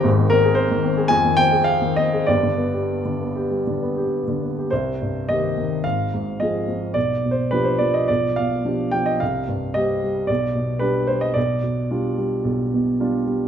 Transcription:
<<
  \new Staff \with { instrumentName = "Grand piano" } { \time 4/4 \key g \phrygian \tempo 4 = 108 r8 bes'8 c''4 aes''8 g''8 f''8 ees''8 | d''2.~ d''8 r8 | c''4 ees''4 f''4 ees''4 | \tuplet 3/2 { d''4 c''8 } b'16 c''16 d''16 ees''16 d''8 f''4 g''16 ees''16 |
f''4 ees''4 d''4 b'8 c''16 ees''16 | d''2~ d''8 r4. | }
  \new Staff \with { instrumentName = "Grand piano" } { \clef bass \time 4/4 \key g \phrygian <aes,, aes,>16 ees16 c'16 aes'8 ees16 c'16 aes'16 f,16 ees16 c'16 aes'8 ees16 c'16 aes'16 | <g,, g,>16 d16 b16 g'8 d16 b16 g'16 g16 d16 b16 g'8 d16 b16 g'16 | c,8 g,8 <ees c' g'>8 ees8 aes,,8 aes,8 <f c' aes'>8 f8 | b,,8 b,8 <f d' g'>8 f8 b,,8 b,8 <f d' g'>8 f8 |
c,8 g,8 <g c' g'>8 g8 b,,8 b,8 <g d' g'>8 g8 | b,,8 b,8 <g d' f'>8 g8 b,,8 b,8 <g d' f'>8 g8 | }
>>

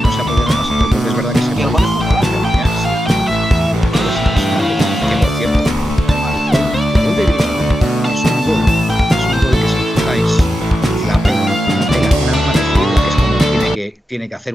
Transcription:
<<
  \new Staff \with { instrumentName = "Lead electric guitar" } { \time 4/4 \key d \major \tempo 4 = 139 b''8 d'''8 d'''4 r2 | c'''8 g''8 a''8 g''8 a''8 f''8 g''8 e''8~ | e''8 r8 <e'' g''>8 <e'' g''>8 <e'' g''>8 <cis'' f''>8 <cis'' f''>8 <cis'' f''>8 | d''4 r4 a''4 e''8 d''8 |
d''2 r8 a''4.~ | a''8 g''8 f''8 c''8 a'2 | r2 g''8 f''4 d''8 | r8 d'8 e'8 fis'4. a'4 | }
  \new Staff \with { instrumentName = "Steel-string acoustic guitar" } { \time 4/4 \key d \major r1 | r1 | r1 | <d a d' fis' a'>8 <d' fis' a'>8 <a d' fis' a'>8 <d' fis' a'>8 <d a d' fis' a'>4 <a d' fis' a'>4 |
<d a d' fis' a'>8 <d' fis' a'>8 <a d' fis' a'>4 <d a d' fis' a'>4 <a d' fis' a'>4 | <a, e a cis' e' a'>8 <a cis' e' a'>8 <a cis' e' a'>4 <a, e a cis' e' a'>4 <a cis' e' a'>4 | <a, e a cis' e' a'>8 <a cis' e' a'>8 <a cis' e' a'>4 <a, e a cis' e' a'>4 <a cis' e' a'>8 <a cis' e' a'>8 | <d a d' fis' a'>4 <a d' fis' a'>8 <d' fis' a'>8 <d a d' fis' a'>4 <a d' fis' a'>8 <d' fis' a'>8 | }
  \new Staff \with { instrumentName = "Overdriven electric guitar" } { \clef bass \time 4/4 \key d \major <d a>8 <d a>8 <d b>8 <d a>8 <d a>8 <d a>8 <d b>8 <d a>8 | <a, e>8 <a, e>8 <a, fis>8 <a, e>8 <a, e>8 <a, e>8 <a, fis>8 <a, e>8 | <a, e>8 <a, e>8 <a, fis>8 <a, e>8 <a, e>8 <a, e>8 <a, fis>8 <a, e>8 | <d a>8 <d a>8 <d b>8 <d a>8 <d a>8 <d a>8 <d b>8 <d a>8 |
<d a>8 <d a>8 <d b>8 <d a>8 <d a>8 <d a>8 <d b>8 <d a>8 | <a, e>8 <a, e>8 <a, fis>8 <a, e>8 <a, e>8 <a, e>8 <a, fis>8 <a, e>8 | <a, e>8 <a, e>8 <a, fis>8 <a, e>8 <a, e>8 <a, e>8 <a, fis>8 <a, e>8 | <d fis a d'>8 <d fis a d'>8 <d fis a d'>8 <d fis a d'>8 <d fis a d'>8 <d fis a d'>8 <d fis a d'>8 <d fis a d'>8 | }
  \new Staff \with { instrumentName = "Picked electric bass" } { \clef bass \time 4/4 \key d \major a,8 d,8 d,8 d,8 b,4 b,8 a,,8 | a,,8 a,,8 a,,4 a,,4 a,,8 a,,8 | e,8 a,,8 a,,8 a,,8 g,4 g,8 cis,8 | d,8 d,8 d,4 d,4 d,8 d,8 |
a,8 d,8 d,8 d,8 b,4 b,8 a,,8 | a,,8 a,,8 a,,4 a,,4 a,,8 a,,8 | e,8 a,,8 a,,8 a,,8 g,4 g,8 cis,8 | d,4 d,8 g,8 d,8 b,,8 d,8 a,,8 | }
  \new DrumStaff \with { instrumentName = "Drums" } \drummode { \time 4/4 <hho bd>8. bd16 <hho sn>8. bd16 <hho bd>4 <hho sn>4 | <hho bd>8. bd16 <hho sn>8. bd16 <hho bd>4 <hho sn>4 | <hho bd>8. bd16 <hho sn>8. bd16 <hho bd>4 <hho sn>4 | <hho bd>8. bd16 <hho sn>8. bd16 <hho bd>4 <hho sn>4 |
<hho bd>8. bd16 <hho sn>8. bd16 <hho bd>4 <hho sn>4 | <hho bd>8. bd16 <hho sn>8. bd16 <hho bd>4 <hho sn>4 | <hho bd>8. bd16 <hho sn>8. bd16 <hho bd>4 sn16 sn16 sn16 sn16 | <cymc bd>8 cymc8 <cymc sn>8 <cymc bd>8 <cymc bd>8 <cymc bd>8 <cymc sn>8 cymc8 | }
>>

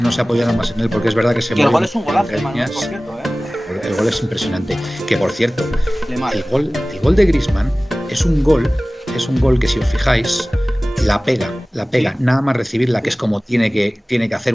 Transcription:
<<
  \new Staff \with { instrumentName = "Synth pluck" } { \time 4/4 \key g \minor \tempo 4 = 103 r8. d''8 r16 c''8 bes'16 r8 c''16 r8 d''16 r16 | r8. d''8 r16 c''8 a'16 r8 bes'16 a'8. r16 | r8. c''8 r16 bes'8 a'16 r8 c''16 r8 d''16 r16 | r8. d''8 r16 c''8 bes'16 r8 c''16 bes'8. r16 |
r8. d''8 r16 c''8 bes'16 r8 c''16 r8 d''16 r16 | }
  \new Staff \with { instrumentName = "Nylon-string guitar" } { \time 4/4 \key g \minor r8 <f' bes' d''>16 r8. <f' bes' d''>16 r8. <f' bes' d''>16 r8. <f' bes' d''>16 r16 | r8 <d' a' c''>16 r8. <d' a' c''>16 r8. <d' a' c''>16 r8. <d' a' c''>16 r16 | r8 <f' a' c''>16 r8. <f' a' c''>16 r8. <f' a' c''>16 r8. <f' a' c''>16 r16 | r8 <f' bes' d''>16 r8. <f' bes' d''>16 r8. <f' bes' d''>16 r8. <f' bes' d''>16 r16 |
r8 <f' bes' d''>16 r8. <f' bes' d''>16 r8. <f' bes' d''>16 r8. <f' bes' d''>16 r16 | }
  \new Staff \with { instrumentName = "Synth stab" } { \time 4/4 \key g \minor <f bes g'>8. <f bes g'>16 r8 <f bes g'>16 r4. r16 <f bes g'>16 r16 | <d a f'>16 r8 <d a f'>8. <d a f'>8 r4. <d a f'>8 | <d c' f'>8. <d c' f'>16 r8 <d c' f'>16 r4. r16 <d c' f'>16 r16 | <f bes g'>16 r8 <f bes g'>8. <f bes g'>8 r4. <f bes g'>8 |
<f bes g'>8. <f bes g'>16 r8 <f bes g'>16 r4. r16 <f bes g'>16 r16 | }
  \new Staff \with { instrumentName = "808-style bass" } { \clef bass \time 4/4 \key g \minor r1 | r1 | r1 | g,,8. g,,8. r8 f,,8. g,,16 r4 |
g,,8. g,,8. r8 f,,8. g,,16 r4 | }
  \new DrumStaff \with { instrumentName = "Drums" } \drummode { \time 4/4 r4 ss8. ss16 r16 ss8. r4 | r8 hh8 r8 <hh ss>8 r8 hh16 ss16 r8 hh8 | r8 hh8 ss8 hh16 ss16 r16 ss16 hh8 r8 hh8 | bd8 hh16 bd16 r8 <hh ss>8 r8 hh16 <bd ss>16 r8 hh8 |
bd8 hh16 bd16 ss8 hh16 ss16 r16 ss16 hh16 bd16 r8 hh8 | }
>>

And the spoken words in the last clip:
no se apoyaran más en él, porque es verdad que se que el gol es un golazo, por cierto, ¿eh? El, gol es impresionante. Que por cierto, el gol, el gol de Grisman es un gol, es un gol que si os fijáis, la pega, la pega, nada más recibirla, que es como tiene que, tiene que hacer